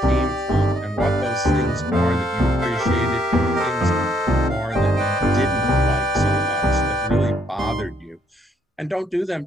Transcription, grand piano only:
\new Staff \with { instrumentName = "Grand piano" } { \clef bass \time 4/4 \key c \minor \tempo 4 = 128 <c, c ees c' d' g'>8 r8 <g,, g, ees c' d' g'>8 r8 <g,, g, d g b g'>8 r8 <d, d g b g'>8 r32 d,32 ees,32 e,32 | <f, f a c' a'>8 r8 <c, c f a c' a'>8 r8 <e, e bes c' g'>8 r8 <e, e bes c' g'>8 r8 | <f, ees f a c' f'>8 r8 <c, c ees a c' f'>8 r8 <g,, g, ees g c' g'>8 r8 <g,, g, d g b f'>8 r32 a,,32 bes,,32 b,,32 | <c, c ees g c' g'>8 r8 <g,, g, ees g c' g'>8 r8 <c, c ees g c' g'>8 r8 <g,, g, d g b f'>8 r8 |
<c, g c' ees'>8 r2. r8 | }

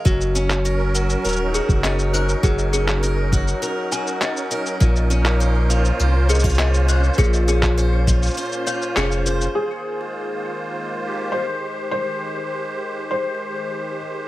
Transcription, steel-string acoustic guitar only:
\new Staff \with { instrumentName = "Steel-string acoustic guitar" } { \time 4/4 \key aes \major \tempo 4 = 101 ges8 des'8 bes'8 ges'8 bes'8 ges'8 des'8 bes'8 | ges8 des'8 bes'8 ges'8 bes'8 ges'8 des'8 bes'8 | bes,8 des'8 c''8 f'8 c''8 ees'16 f'16 des'8 c''8 | bes,8 des'8 c''8 f'8 c''8 f'8 des'8 c''8 |
r1 | r1 | }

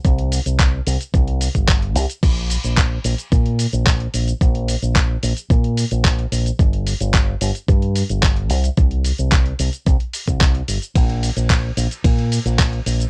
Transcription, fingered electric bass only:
\new Staff \with { instrumentName = "Fingered electric bass" } { \clef bass \time 4/4 \key c \dorian \tempo 4 = 110 c,8 r16 c,8 r16 c,16 r16 c,8 r16 g,,8. c,16 r16 | bes,,8 r16 bes,,8 r16 bes,,16 r16 bes,8 r16 bes,,8 r16 bes,,16 r16 | bes,,8 r16 bes,,8 r16 bes,,16 r16 bes,8 r16 bes,,8 r16 bes,,16 r16 | g,,8 r16 g,,8 r16 g,,16 r16 g,8 r16 g,,8. c,16 r16 |
c,8 r16 c,8 r16 c,16 r16 c,16 r8 c,8 r16 g,,16 r16 | bes,,8 r16 bes,,8 r16 bes,,16 r16 bes,8 r16 bes,,8 r16 bes,,16 r16 | }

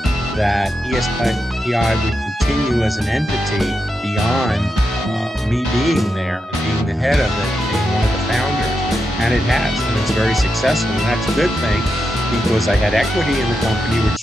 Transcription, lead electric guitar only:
\new Staff \with { instrumentName = "Lead electric guitar" } { \time 4/4 \key e \major \tempo 4 = 102 e''8 gis''4 fis''4 e''4 gis''8 | d''8 fis''8 g''4 fis''8 e''4 dis''8~ | dis''2.~ dis''8 r8 | fis''16 e''16 cis''16 b'16 gis'16 fis'16 e'8 fis'4 r4 |
e''16 fis''16 e''16 cis''16 e''16 fis''16 e''16 cis''16 e''16 fis''16 e''16 cis''16 e''4~ | e''4 r4 fis''8 g''8 fis''8 e''8 | }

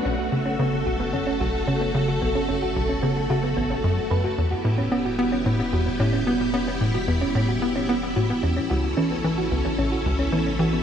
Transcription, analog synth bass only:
\new Staff \with { instrumentName = "Analog synth bass" } { \clef bass \time 4/4 \key fis \phrygian \tempo 4 = 111 b,,8 cis8 cis8 b,,8 fis,,8 b,,8 cis8 cis8 | b,,8 fis,,8 b,,8 cis8 cis8 a,,8 fis,8 fis,8 | e,8 a,8 b8 b8 a,8 e,8 a,8 b8 | b8 a,8 e,8 a,8 b8 b8 a,8 e,8 |
cis,8 e8 e8 cis,8 a,,8 cis,8 e8 e8 | }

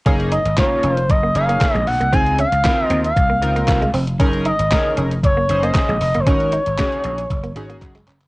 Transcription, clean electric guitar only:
\new Staff \with { instrumentName = "Clean electric guitar" } { \time 4/4 \key ges \lydian \tempo 4 = 116 des'16 r16 ees'16 r8. des'16 r8 bes16 r16 bes16 r16 aes16 r16 bes16 | c'16 r16 des'16 r8. c'16 r8 bes16 r16 bes16 r16 aes16 c'16 r16 | des'16 r16 ees'16 r8. des'16 r8 bes16 r16 bes16 r16 aes16 r16 bes16 | des'16 r16 ees'16 r8. des'16 r8 bes16 r16 bes16 r16 aes16 des'16 r16 | }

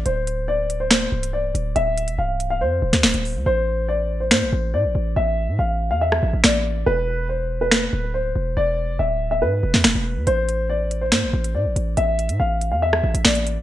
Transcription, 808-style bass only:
\new Staff \with { instrumentName = "808-style bass" } { \clef bass \time 4/4 \key a \minor \tempo 4 = 141 d,,2~ d,,8 c,,4 d,,8 | d,,8. e,,16 c,,4 f,8 d,,16 d,16 d,,16 d,,8 d,16 | a,,2 a,16 a,,16 a,,8 a,16 a,,16 a,,8 | a,,8. a,16 a,,8. e,8. a,,16 a,,16 a,,4 |
e,,2~ e,,8 d,,4 e,,8 | e,,8. f,,16 d,,4 gis,8 e,,16 e,16 e,,16 e,,8 e,16 | a,,2 a,16 a,,16 a,,8 a,16 a,,16 a,,8 | a,,8. a,16 a,,8. e,8. a,,16 a,,16 a,,4 | }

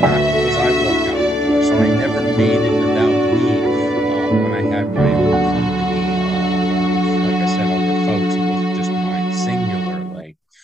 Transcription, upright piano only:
\new Staff \with { instrumentName = "Upright piano" } { \time 4/4 \key d \major \tempo 4 = 45 << { e''4 d''2~ d''8 r8 | <d, d d' fis' a' d'' fis''>1 | } \\ { d,16 a'16 fis'16 e'16 fis'16 d'16 a,16 d'16 a,16 a'16 fis'16 e'16 fis'16 d'16 a,16 d'16 | r1 | } >> }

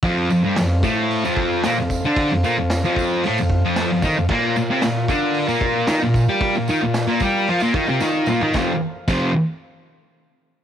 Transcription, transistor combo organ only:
\new Staff \with { instrumentName = "Transistor combo organ" } { \time 4/4 \key f \major \tempo 4 = 113 <a' c'' f''>1~ | <a' c'' f''>1 | <f' bes' f''>1~ | <f' bes' f''>1 |
<a' c'' f''>8 r2. r8 | }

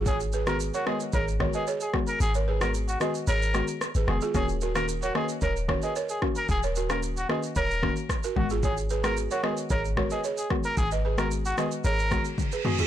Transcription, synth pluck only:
\new Staff \with { instrumentName = "Synth pluck" } { \time 4/4 \key aes \dorian \tempo 4 = 112 r8. <ees aes ces' ges'>8. <ees aes ces' ges'>8 r8 <ees aes ces' ges'>16 r8. <ees aes ces' ges'>8 | r8. <ees aes ces' ges'>8. <ees aes ces' ges'>8 r8 <ees aes ces' ges'>16 r8. <ees aes ces' ges'>8 | <ees bes des' ges'>8. <ees bes des' ges'>8. <ees bes des' ges'>8 r8 <ees bes des' ges'>16 r8. <ees bes des' ges'>8 | r8. <ees bes des' ges'>8. <ees bes des' ges'>8 r8 <ees bes des' ges'>16 r8. <ees aes ces' ges'>8 |
r8. <ees aes ces' ges'>8. <ees aes ces' ges'>8 r8 <ees aes ces' ges'>16 r8. <ees aes ces' ges'>8 | r8. <ees aes ces' ges'>8. <ees aes ces' ges'>8 r8 <ees aes ces' ges'>16 r8. <ees aes ces' ges'>8 | }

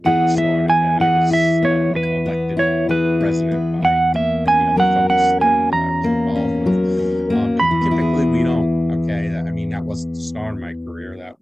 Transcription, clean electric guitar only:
\new Staff \with { instrumentName = "Clean electric guitar" } { \time 6/8 \key e \lydian \tempo 4. = 64 fis''8 e''8 gis''8 fis''8 e''8 cis''8 | b'4 cis''8 b'4 r8 | fis''8 e''8 gis''8 fis''8 fis''8 gis''8 | ais''2~ ais''8 r8 |
b''2.~ | b''2. | }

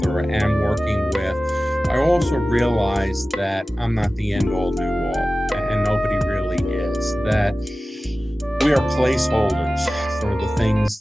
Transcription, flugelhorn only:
\new Staff \with { instrumentName = "Flugelhorn" } { \time 6/8 \key d \phrygian \tempo 4. = 55 r8 d''8 ees''8 c''4. | bes'4. r4. | r8 f''8 g''8 ees''4. | d''4. r4 d''8~ |
d''8 ees''8 f''8 d''8 bes'8 c''8 | }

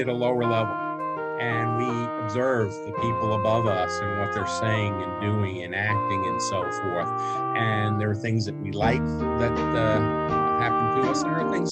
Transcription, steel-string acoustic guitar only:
\new Staff \with { instrumentName = "Steel-string acoustic guitar" } { \time 4/4 \key ees \major \tempo 4 = 82 << { bes'4 ees'8 g'8 ees'8 bes'4 bes'8 | <aes c' f'>4 c'8 f'8 c'8 f'4. | <bes d' f'>2 e'2 | bes'4 bes'4 ees'8 ees'8 ees'8 r8 | } \\ { ees8 ees'8 r2 ees'4 | f,2. g,8 aes,8 | bes,8 bes8 aes,8 bes,8 c8 g8 c8 d8 | ees8 ees'4 ees'8 r4. ees'8 | } >> }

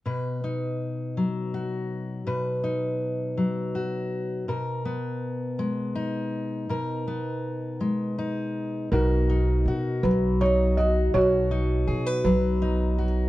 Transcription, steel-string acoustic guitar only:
\new Staff \with { instrumentName = "Steel-string acoustic guitar" } { \time 6/8 \key b \major \tempo 4. = 54 << { b'8 dis'4. fis'4 | b'8 dis'4. fis'4 | ais'8 b4. dis'4 | ais'8 b4. dis'4 |
fis'8 dis'8 fis'4 dis'8 fis'8 | fis'8 dis'8 gis'16 b'8. dis'8 fis'8 | } \\ { b,4. fis4. | b,4. fis4. | b,4. gis4. | b,4. gis4. |
b,4. fis4. | b,4. fis4. | } >> }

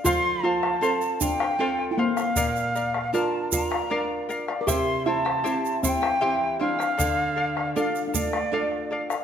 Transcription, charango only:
\new Staff \with { instrumentName = "Charango" } { \time 3/4 \key d \minor \tempo 4 = 78 <a' c'' f''>8 <a' c'' f''>16 <c'' f''>16 <a' c'' f''>8 <a' c'' f''>16 <c'' f''>16 <a' c'' f''>8 <a' c'' f''>16 <c'' f''>16 | <bes' d'' f''>8 <bes' d'' f''>16 <d'' f''>16 <bes' d'' f''>8 <bes' d'' f''>16 <d'' f''>16 <bes' d'' f''>8 <bes' d'' f''>16 <d'' f''>16 | <e' g' c'' e'' g''>8 <e' c'' e'' g''>16 <e' c'' g''>16 <e' g' c'' e'' g''>8 <e' c'' e'' g''>16 <e' c'' g''>16 <e' g' c'' e'' g''>8 <e' c'' e'' g''>16 <e' c'' g''>16 | <a' d'' f''>8 <a' d'' f''>16 <d'' f''>16 <a' d'' f''>8 <a' d'' f''>16 <d'' f''>16 <a' d'' f''>8 <a' d'' f''>16 <d'' f''>16 | }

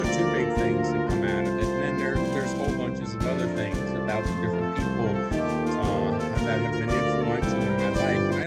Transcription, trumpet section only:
\new Staff \with { instrumentName = "Trumpet section" } { \time 6/8 \key f \major \tempo 4. = 114 d''4 a'8 bes'8. a'16 bes'8 | c''2.~ | c''4. c''4 a'8~ | a'8. bes'16 c''8 d''4 c''8~ |
c''8. bes'16 a'8 c''8. bes'16 a'8 | g'4 f'4~ f'16 g'16 a'8 | bes'4 bes'8 d''4 a'8~ | a'8. bes'16 c''8 d''4 c''8 | }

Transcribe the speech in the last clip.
are two big things that come out of it. And then there there's whole bunches of other things about the different people uh, that have been influential in my life. And i